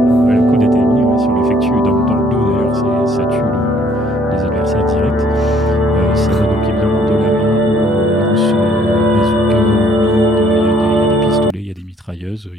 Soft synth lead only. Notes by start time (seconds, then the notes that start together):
0.06 A4
1.16 G4
3.40 B4
4.51 A4
6.74 A4
7.84 B4
8.93 B4
9.49 A4